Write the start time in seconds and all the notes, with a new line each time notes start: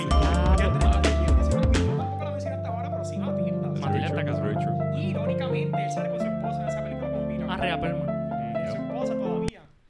Already playing: D3 F3 A3 C4 D4 F4 C5
0.11 D2 D3 F5 D6, kick, closed hi-hat
0.23 snare
0.34 F3 D5, closed hi-hat
0.46 D2, kick
0.58 A3 E5, closed hi-hat
0.69 D3
0.81 D2 F5, kick, closed hi-hat
0.93 closed hi-hat
1.05 E5, finger snap, snare, closed hi-hat
1.28 D2 C4, kick, closed hi-hat
1.40 D5
1.51 F3 A3 C5, closed hi-hat
1.63 F2, kick
1.75 F3 A4, finger snap, snare, closed hi-hat
1.87 D3
1.98 G2 D3 F4 A#4 G5
2.21 D3 D5
2.45 F3 E5
2.69 F5
2.92 E5
3.16 G3
3.27 D5
3.39 F3
3.62 D3
3.86 G2 G5
4.09 D3 D5
4.32 F3 E5
4.56 F5
4.80 E5
5.03 G3
5.14 D5
5.27 F3 C5
5.50 D3 A#4
5.73 D2 D3 C5 F5
5.97 F3 D5
6.20 A3 E5
6.44 F5
6.67 E5
6.91 C4
7.02 D5
7.14 A3
7.38 F3
7.61 D3 D5 F5
7.84 F3 D5
8.08 A3 E5
8.31 F5
8.55 E5
8.79 C4
8.90 D5
9.01 A3 C5
9.25 F3 A4